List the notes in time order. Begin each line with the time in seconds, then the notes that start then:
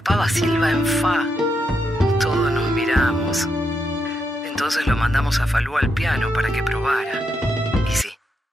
0.10 A1, frame drum, darbuka dum
0.35 F4
0.41 E4 E5, darbuka tek, frame drum
0.74 D4 D5
0.83 C4
0.88 D4
1.37 A#4 A#5
1.68 A1, darbuka tek, frame drum
1.84 A4
1.94 A5
2.00 A1 G4 G5, darbuka dum, frame drum
2.31 F4 F5, darbuka tek, frame drum
2.60 A4
2.66 E4 G4
2.76 F4
2.86 G4
2.95 E2 D4 D5, frame drum, darbuka dum
3.28 darbuka tek, frame drum
4.24 darbuka ka
4.55 darbuka tek, frame drum
4.87 A1, frame drum, darbuka dum
5.19 darbuka tek, frame drum
5.51 darbuka ka
5.82 A1, frame drum, darbuka dum
6.14 A4 A5, darbuka tek, frame drum
6.47 G4 G5, darbuka ka
6.80 darbuka ka
7.04 F5
7.10 E5 E6
7.21 E5
7.28 E5
7.34 E5
7.42 A1 E5, darbuka tek, frame drum
7.49 E5
7.57 E5
7.66 E5
7.74 A1 C5 C6, frame drum, darbuka dum